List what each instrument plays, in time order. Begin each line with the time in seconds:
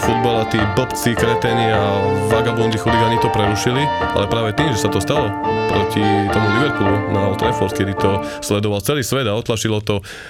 Already playing: harp F5 A5
0.03 nylon-string guitar D4 F4 A4, violin G4, charango A4 D5 F5, harp G5, bombo rim, bombo low
0.31 nylon-string guitar A2, violin F4, charango A4 D5 F5, harp F5, bombo rim
0.46 charango D5 F5, bombo rim
0.59 nylon-string guitar D4 F4 A4, charango A4 D5 F5, bombo rim, bombo low
0.89 nylon-string guitar D4 F4 A4, charango A4 D5 F5
1.03 charango D5 F5, bombo rim
1.17 nylon-string guitar F3, violin A4, charango A4 C5 F5, harp A5, bombo rim, bombo low
1.32 bombo rim
1.45 nylon-string guitar C4 F4 A4, violin G4, charango A4 C5 F5, harp G5, bombo rim
1.59 violin F4, charango C5 F5, harp F5, bombo rim
1.73 nylon-string guitar C4 F4 A4, violin A4, charango A4 C5 F5, harp A5, bombo rim, bombo low
2.02 nylon-string guitar C3, charango A4 C5 F5
2.16 charango C5 F5
2.31 nylon-string guitar C4 F4 A4, charango A4 C5 F5, violin A4, harp A5, bombo rim, bombo low
2.46 violin F4, harp F5
2.58 nylon-string guitar C4 F4 A4, violin A4, charango A4 C5 F5, harp A5
2.73 charango C5 F5, bombo rim
2.86 nylon-string guitar A#2, charango A#4 D5 F5, violin D5, harp A#5, bombo rim, bombo low
3.02 bombo rim
3.15 nylon-string guitar D4 F4 A#4, violin A4, charango A#4 D5 F5, harp G5, bombo rim
3.31 charango D5 F5, bombo rim
3.44 nylon-string guitar D4 F4 A#4, violin A#4, charango A#4 D5 F5, harp A5, bombo rim, bombo low
3.73 nylon-string guitar F2, charango A#4 D5 F5, violin D5, harp A#5
3.87 charango D5 F5
4.00 nylon-string guitar D4 F4 A#4, charango A#4 D5 F5, bombo rim, bombo low
4.28 nylon-string guitar D4 F4 A#4, charango A#4 D5 F5
4.43 charango D5 F5
4.57 nylon-string guitar D3, charango A4 D5 F5, bombo rim, bombo low
4.73 bombo rim
4.86 nylon-string guitar D4 F4 A4, charango A4 D5 F5, bombo rim
5.00 charango D5 F5, bombo rim
5.14 nylon-string guitar D4 F4 A4, charango A4 D5 F5, bombo rim, bombo low
5.43 nylon-string guitar A2, charango A4 D5 F5, violin A4, harp A5
5.57 charango D5 F5
5.71 nylon-string guitar D4 F4 A4, charango A4 D5 F5, bombo rim, bombo low
6.00 nylon-string guitar D4 F4 A4, violin G4, charango A4 D5 F5, harp G5
6.15 charango D5 F5, bombo rim
6.28 nylon-string guitar A2, violin F4, charango A4 D5 F5, harp F5, bombo rim, bombo low
6.45 bombo rim
6.56 nylon-string guitar D4 F4 A4, charango A4 D5 F5
6.70 charango D5 F5
6.74 violin D4, harp D5
6.83 nylon-string guitar D4 F4 A4, charango A4 D5 F5, bombo rim, bombo low
6.88 violin C4, harp C5
7.02 bombo rim
7.13 nylon-string guitar A2, charango A4 D5 F5, harp D5
7.18 violin D4, harp C5
7.22 violin C4
7.28 violin D4, charango D5 F5, harp D5
7.41 nylon-string guitar D4 F4 A4, charango A4 D5 F5, bombo rim, bombo low
7.71 nylon-string guitar D4 F4 A4, charango A4 D5 F5
7.84 charango D5 F5
7.97 nylon-string guitar D3 A3 D4 F4 A4, violin D4, charango A4 D5 F5, harp D5, bombo low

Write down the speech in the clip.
futbal a tí blbci, kreteni a vagabundi chuligani to prerušili, ale práve tým, že sa to stalo proti tomu Liverpoolu na Old Trafford, kedy to sledoval celý svet a otlačilo to